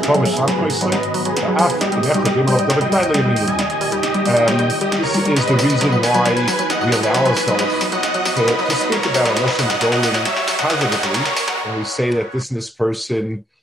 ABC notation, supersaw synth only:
X:1
M:4/4
L:1/16
Q:1/4=135
K:D#phr
V:1 name="Supersaw synth"
[Ge] [Ge]2 [GB]4 [Bd]4 [GB]2 [GB]3 | [=Gd]3 [Gd]3 [d=g]3 [dg]3 [dg]3 [d^g]- | [dg] [dg]2 [=Gd]4 [d=g]4 [Gd]2 [Ac]3 | [Bd]3 [Bd]3 [Bg]3 [Bg]3 [df]3 [Bg]- |
[Bg] [Bg]2 [Bd]4 [df]4 [Bd]2 [Bd]3 | [Ac]3 [Bd]3 [df]3 [df]3 [ce]3 [df]- | [df] [df]2 [Ac]4 [FA] z8 |]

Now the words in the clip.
Meshapchoy soy. Um, this is the reason why we allow ourselves to, to speak about Anashim Gdolim positively when we say that this and this person,